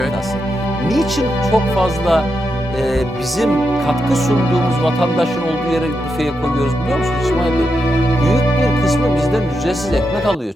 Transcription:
Already playing: B1 G3 B3 G4 B4 D5 G5 A5 B5
0.34 B3
0.77 B3
1.20 B2 B4
1.64 B2 A4
2.08 B3 G4
2.51 B2
2.94 B1 B2 F#4 B4 D5 F#5 D6, taiko
3.38 B3 D4
3.81 B3 C#4 E4
4.25 B3
4.69 B2 B3 D4
5.13 B2
5.56 B3 F#4
6.00 B2 A4
6.43 B1 B2 B4 D5 F#5 C#6
6.87 B3 F#4 A4
7.30 B3 E4 B4
7.74 B3 D5
8.17 B2 D4 D5
8.61 B2
9.04 B3 F#4
9.47 B2 G4
9.91 A1 A2 A4 B4 C#5 E5 A5 E6 A6, taiko

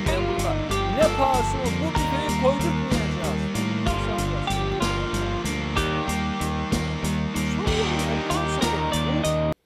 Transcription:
Already playing: A#3
0.05 G1 G2 D3 G3 F4, kick, closed hi-hat
0.38 G1 G2 D3, closed hi-hat
0.52 D#4
0.69 G1 G2 D3 F3 G4, closed hi-hat
1.00 G1 G2 D3 A#3 A4, snare, closed hi-hat
1.31 G1 G2 D3 F3, closed hi-hat
1.64 F2 G2 D3 A#3, closed hi-hat
1.95 D#2 D#3 G3 A#3 A#4, kick, closed hi-hat
2.28 D#2 D#3 G3 A#3, closed hi-hat
2.59 D#2 D#3 G3, closed hi-hat
2.90 D#2 D#3 G3 A#3, kick, snare, closed hi-hat
3.23 D#2 D#3 G3, closed hi-hat
3.54 A2 D#3 G3 A#3, closed hi-hat
3.86 G1 G2 D3 G3 F4, kick, closed hi-hat
4.18 G1 G2 D3, closed hi-hat
4.47 G1 G2 D3 F3 G4, closed hi-hat
4.81 G1 G2 D3 A#3 F4, snare, closed hi-hat
5.13 G1 G2 D3 F3, closed hi-hat
5.44 D2 G2 D3 A#3, closed hi-hat
5.76 D#2 D#3 G3 A#3 G4, kick, closed hi-hat
6.07 D#2 D#3 G3 A#3, closed hi-hat
6.40 D#2 D#3 G3, closed hi-hat
6.71 D#2 D#3 G3 A#3, kick, snare, closed hi-hat
7.03 D#2 D#3 G3, closed hi-hat
7.34 D#2 D#3 G3 A#3, closed hi-hat
7.64 D#2 D#3 G3 A#3 D#4 G4, kick, crash
7.99 closed hi-hat
8.30 D#2 G4, closed hi-hat
8.60 D#2 D#3 G3 A#3 D#4 G4 A#4, snare, closed hi-hat
8.92 D#2 D5, closed hi-hat
9.24 D#2 D#5, closed hi-hat

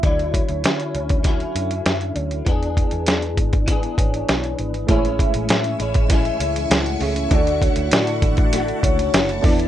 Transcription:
0.03 D2 D3 F#3 E4 D5, kick, closed hi-hat
0.19 closed hi-hat
0.33 C#5, kick, closed hi-hat
0.49 D2, closed hi-hat
0.63 D3 F#3 C#4 E4, snare, closed hi-hat
0.80 closed hi-hat
0.95 D2, closed hi-hat
1.09 kick, closed hi-hat
1.23 D3 F#3 E5, kick, snare, closed hi-hat
1.27 C#4 E4
1.40 closed hi-hat
1.55 F#2, closed hi-hat
1.71 closed hi-hat
1.86 F#2, snare, closed hi-hat
2.01 closed hi-hat
2.15 D2 C#5, closed hi-hat
2.31 closed hi-hat
2.45 E2 E3 B3 G#4, kick, closed hi-hat
2.49 D4 G#4
2.63 closed hi-hat
2.77 kick, closed hi-hat
2.91 E2, closed hi-hat
3.06 snare, closed hi-hat
3.22 closed hi-hat
3.37 G#2, kick, closed hi-hat
3.53 kick, closed hi-hat
3.66 E3 B3, kick, closed hi-hat
3.70 D4 G#4
3.83 closed hi-hat
3.98 G#1 C#5, kick, closed hi-hat
4.14 closed hi-hat
4.29 B1, snare, closed hi-hat
4.44 closed hi-hat
4.59 G#1 B4, closed hi-hat
4.74 closed hi-hat
4.87 A1 A2 E3 G#3 A3 C#4 E4 G#4 C#5 G#5 C#6 E6, kick, closed hi-hat
4.91 E4 C5
4.98 C#5
5.05 closed hi-hat
5.19 E5, kick, closed hi-hat
5.34 A1, closed hi-hat
5.49 A2 E5, snare, closed hi-hat
5.64 closed hi-hat
5.79 A1 G#3 C#4 E4 C#5, closed hi-hat
5.94 kick, closed hi-hat
6.09 A2 E3 G#3 E5, kick, snare, closed hi-hat
6.13 C#4 E4
6.25 closed hi-hat
6.40 C#2, closed hi-hat
6.56 closed hi-hat
6.70 C#2 F#5, snare, closed hi-hat
6.86 closed hi-hat
7.00 C#2 A3 C#4 E4 G#4 C#5 E5, open hi-hat
7.16 closed hi-hat
7.28 D2 D3 A3 D4 F#5, kick, closed hi-hat
7.32 F#4 A4 D5 A5
7.47 closed hi-hat
7.62 C#5, kick, closed hi-hat
7.76 D2, closed hi-hat
7.91 A2 D3 A3 F#4 D5, snare, closed hi-hat
8.07 closed hi-hat
8.22 A1, kick, closed hi-hat
8.37 kick, closed hi-hat
8.53 A3 F#4, snare, closed hi-hat
8.68 closed hi-hat
8.83 C#2 C#5, kick, closed hi-hat
8.99 closed hi-hat
9.14 F#1, snare, closed hi-hat
9.29 closed hi-hat
9.41 E2 B3 D4 E4 A4 B4 E5 B5, kick, open hi-hat
9.46 E3 B3 D5
9.59 closed hi-hat

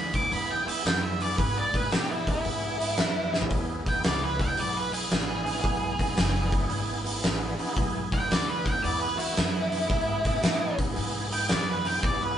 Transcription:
Already playing: D2 B3 E4 G#4 B5
0.14 B3 E4 G#4 D6, kick, open hi-hat
0.30 E2 B3 E4 G#4 B5, open hi-hat
0.51 G5
0.66 B3 E4 G#4 E5, muted upright bass stroke, open hi-hat
0.85 F#2 B3 E4 G#4 G5, snare, open hi-hat
1.03 E5
1.20 B3 E4 G#4 D5, open hi-hat
1.37 G#2 B3 E4 G#4 B4, kick, open hi-hat
1.58 D5
1.73 B3 E4 G#4 B4, kick, open hi-hat
1.89 B2 B3 E4 G4 G#4, snare, open hi-hat
2.09 E4
2.27 B3 E4 G#4, muted upright bass stroke, kick, open hi-hat
2.44 G#2 B3 E4 G#4, open hi-hat
2.80 B3 E4 G#4, open hi-hat
2.97 F#2 B3 E4 B4, snare, open hi-hat
3.32 B3 E4 G#4, snare
3.42 floor tom
3.50 E2 B3 E4 G#4, kick, open hi-hat
3.85 B3 E4 G#4 G5, kick, open hi-hat
4.04 C#2 B3 E4 G#4 D5, snare, open hi-hat
4.23 B4
4.39 B3 E4 G#4 G5, kick, open hi-hat
4.57 B1 B3 E4 G#4 D5, open hi-hat
4.77 B4
4.93 B3 E4 G#4, open hi-hat
5.11 A1 B3 E4 G#4, snare, open hi-hat
5.44 B3 E4 G#4, open hi-hat
5.63 B1 B3 E4 G#4, kick, open hi-hat
5.99 B3 E4 G#4, kick, open hi-hat
6.15 F#1 B3 E4 G#4, snare, open hi-hat
6.49 B3 E4 G#4, kick, open hi-hat
6.67 G#1 B3 E4 G#4, open hi-hat
7.03 B3 E4 G#4, open hi-hat
7.20 B3 E4 G#4, open hi-hat
7.24 A1, snare
7.59 B3 E4 G#4, muted upright bass stroke, open hi-hat
7.76 B1 B3 E4 G#4, kick, open hi-hat
8.11 B3 E4 G#4 G5, kick, open hi-hat
8.29 D2 B3 E4 G#4 D5, snare, open hi-hat
8.48 B4
8.64 B3 E4 G#4 G5, kick, open hi-hat
8.82 E2 B3 E4 G#4 D5, open hi-hat
9.00 B4
9.15 B3 E4 F#4, open hi-hat
9.33 B3 E4 G#4, open hi-hat
9.37 F#2, snare
9.70 B3 E4 G#4, open hi-hat
9.89 G#2 B3 E4 G#4, kick, open hi-hat
10.25 B3 E4 G#4, kick, open hi-hat
10.43 A2 B3 E4 G#4, snare, open hi-hat
10.77 B3 E4 G#4, kick, open hi-hat
10.93 B3 E4 G#4, open hi-hat
10.98 G#2
11.30 B3 E4 G#4 G5, open hi-hat
11.47 F#2 B3 E4 G#4 D5, snare, open hi-hat
11.69 B4
11.84 B3 E4 G#4 G5, open hi-hat
12.03 E2 B3 E4 G#4 D5, kick, open hi-hat
12.23 B4

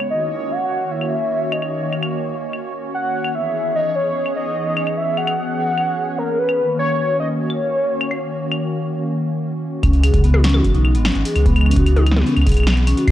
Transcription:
Already playing: C#5
0.00 claves
0.10 D#3 A#3 C#4 F#4 D#5
0.51 F#5
0.91 E5
1.01 claves
1.52 D#5, claves
1.62 claves
1.93 claves
2.03 claves
2.53 claves
2.94 F#5
3.24 claves
3.35 E3 B3 G#4 E5
3.75 D#5
3.96 C#5
4.26 claves
4.36 D#5
4.76 claves
4.87 claves
4.97 E5
5.17 F#5, claves
5.27 claves
5.78 claves
6.18 A#4
6.39 B4
6.49 claves
6.59 D#3 A#3 F#4
6.79 C#5
7.20 D#5
7.40 C#5
7.50 claves
8.01 claves
8.11 claves
8.51 claves
9.83 C#2 C#3 E3 G#3 B3 C#4, kick, closed hi-hat, claves
9.93 closed hi-hat
10.03 G#4, closed hi-hat, claves
10.14 C#2, kick, closed hi-hat
10.24 B3, closed hi-hat
10.34 high tom, claves
10.44 C#4, snare, closed hi-hat
10.49 closed hi-hat
10.54 F#4, high tom, claves
10.64 G#1, kick, closed hi-hat
10.74 B1 D#4, closed hi-hat
10.85 claves
10.95 G#1 B3, closed hi-hat
11.05 C#4, snare, closed hi-hat, claves
11.08 closed hi-hat
11.12 G#1, closed hi-hat
11.15 closed hi-hat
11.25 G#4, closed hi-hat
11.35 C#2, closed hi-hat, claves
11.45 B3, kick, closed hi-hat
11.55 closed hi-hat, claves
11.61 claves
11.66 C#4, claves
11.71 closed hi-hat, claves
11.76 C#2 F#4, kick, closed hi-hat
11.86 closed hi-hat, claves
11.96 D#4, closed hi-hat, high tom
12.06 closed hi-hat, claves
12.11 snare
12.16 B3, snare, closed hi-hat, high tom
12.21 snare
12.26 C#4, closed hi-hat
12.37 C#2, closed hi-hat, claves
12.42 claves
12.47 B1 G#4, kick, closed hi-hat, claves
12.49 closed hi-hat
12.52 closed hi-hat, claves
12.54 closed hi-hat
12.57 closed hi-hat, claves
12.60 claves
12.64 B3, snare, closed hi-hat, claves
12.67 claves
12.70 claves
12.74 closed hi-hat, claves
12.87 C#4, closed hi-hat, claves
12.97 F#4, closed hi-hat
13.07 D#2 F#3 A#3 D#4, kick, closed hi-hat, claves

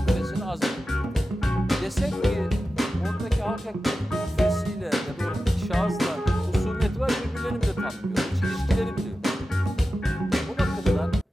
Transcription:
0.05 D#2 F#3 C4 F4 B4, kick, closed hi-hat, cowbell, muted conga, low conga
0.16 C#4 F#4 C5
0.23 muted clean electric guitar stroke
0.35 G#3, closed hi-hat, high conga
0.49 muted clean electric guitar stroke, muted fingered electric bass stroke, high conga
0.61 A#3, muted clean electric guitar stroke, snare, clap, closed hi-hat, cowbell, muted conga
0.76 muted clean electric guitar stroke, muted fingered electric bass stroke, high conga
0.87 C#2 C#4 F#4 A#4, muted clean electric guitar stroke, closed hi-hat
1.03 A#3, muted clean electric guitar stroke, low conga
1.15 kick, closed hi-hat, cowbell, muted conga, high conga
1.30 G#3, muted clean electric guitar stroke, muted conga
1.42 A#1 C#4 F#4 C5, muted clean electric guitar stroke, kick, closed hi-hat
1.58 F#3, muted clean electric guitar stroke
1.69 G#1, muted clean electric guitar stroke, snare, clap, closed hi-hat, cowbell, muted conga, high conga
1.83 muted clean electric guitar stroke, muted conga
1.97 D#2 F#3, kick, open hi-hat, high conga, low conga
2.12 C#4 F#4 A#4, closed hi-hat
2.22 F2 F3 D4 G4 C5, kick, closed hi-hat, cowbell, low conga
2.33 D#4 G#4
2.39 muted clean electric guitar stroke
2.51 G#3, kick, closed hi-hat, high conga
2.64 D#2, muted clean electric guitar stroke, high conga
2.76 A#3, muted clean electric guitar stroke, muted fingered electric bass stroke, snare, clap, closed hi-hat, cowbell
2.93 F2, muted conga, high conga
3.03 D#4 G#4 C5, muted clean electric guitar stroke, closed hi-hat
3.18 A#3, muted clean electric guitar stroke, closed hi-hat, low conga
3.29 muted clean electric guitar stroke, kick, closed hi-hat, cowbell, high conga
3.45 G#3 D#4 G#4 C5
3.57 muted clean electric guitar stroke, closed hi-hat
3.73 F3, muted clean electric guitar stroke
3.84 muted clean electric guitar stroke, muted fingered electric bass stroke, snare, clap, closed hi-hat, cowbell, high conga
3.99 G#2, muted clean electric guitar stroke, muted conga
4.11 F3 D#4 G#4 D#5, open hi-hat, high conga, low conga
4.26 D#2, muted clean electric guitar stroke, closed hi-hat
4.38 F2 F3 D#4 G#4 D#5, kick, closed hi-hat, cowbell, muted conga, low conga
4.55 muted clean electric guitar stroke
4.65 G#3, closed hi-hat, high conga
4.80 muted clean electric guitar stroke, muted fingered electric bass stroke, high conga
4.92 A#3, muted clean electric guitar stroke, snare, clap, closed hi-hat, cowbell
5.08 muted fingered electric bass stroke, muted clean electric guitar stroke, muted conga, high conga
5.19 G#2 D#4 G#4 C5, muted clean electric guitar stroke, closed hi-hat
5.34 A#3, muted clean electric guitar stroke, closed hi-hat, low conga
5.46 F2, kick, closed hi-hat, cowbell, high conga
5.61 G#3, muted clean electric guitar stroke, muted conga
5.72 F3 D#4 G#4 D#5, muted clean electric guitar stroke, kick, closed hi-hat
5.88 F3 G#4, muted clean electric guitar stroke
5.99 muted clean electric guitar stroke, snare, clap, closed hi-hat, cowbell, muted conga, high conga
6.14 G#4, muted clean electric guitar stroke, muted conga
6.26 F2 F3 D#4 G#4 C5, kick, open hi-hat, high conga, low conga
6.43 muted clean electric guitar stroke, closed hi-hat
6.53 D#2 F#3 C#4 F#4 A#4, kick, closed hi-hat, cowbell, low conga
6.70 muted clean electric guitar stroke
6.80 G#3, kick, closed hi-hat, high conga
6.95 C#2, muted clean electric guitar stroke, high conga
7.07 A#3, muted clean electric guitar stroke, muted fingered electric bass stroke, snare, clap, closed hi-hat, cowbell, muted conga
7.24 D#2, muted conga, high conga
7.35 C#4 F#4 A#4, muted clean electric guitar stroke, closed hi-hat
7.49 A#3, muted clean electric guitar stroke, low conga
7.61 muted clean electric guitar stroke, kick, closed hi-hat, cowbell, muted conga, high conga
7.77 G#3 C#4 F#4 A#4, muted conga
7.90 muted clean electric guitar stroke, closed hi-hat
8.03 F#3, muted clean electric guitar stroke
8.15 muted clean electric guitar stroke, muted fingered electric bass stroke, snare, clap, closed hi-hat, cowbell, muted conga, high conga
8.30 F#2, muted clean electric guitar stroke, muted conga
8.42 F#3 C#4 F#4 C5, open hi-hat, high conga, low conga
8.57 C#2, muted clean electric guitar stroke, closed hi-hat
8.69 D#2 F#3 C#4 F#4 C5, kick, closed hi-hat, cowbell, muted conga, low conga
8.86 muted clean electric guitar stroke, muted conga
8.97 G#3, closed hi-hat, high conga
9.11 muted clean electric guitar stroke, muted fingered electric bass stroke, high conga
9.23 A#3, muted clean electric guitar stroke, snare, clap, closed hi-hat, cowbell, muted conga
9.37 muted clean electric guitar stroke, muted fingered electric bass stroke, muted conga, high conga
9.50 F#2 C#4 F#4 A#4, muted clean electric guitar stroke, closed hi-hat
9.64 A#3, muted clean electric guitar stroke, closed hi-hat, low conga
9.78 D#2, kick, closed hi-hat, cowbell, high conga
9.91 G#3, muted clean electric guitar stroke
10.02 D#3 C#4 F#4 C5, muted clean electric guitar stroke, kick, closed hi-hat
10.18 F#3, muted clean electric guitar stroke
10.31 D#2, muted clean electric guitar stroke, snare, clap, closed hi-hat, cowbell, high conga
10.46 muted clean electric guitar stroke
10.57 D#2 F#3 C#4 F#4 A#4, kick, open hi-hat, high conga, low conga
10.73 muted clean electric guitar stroke
10.85 F2 F3 D4 G4 B4, kick, closed hi-hat, cowbell, low conga
10.96 D#4 G#4 C5
11.01 muted clean electric guitar stroke, muted conga
11.12 G#3, kick, closed hi-hat, high conga

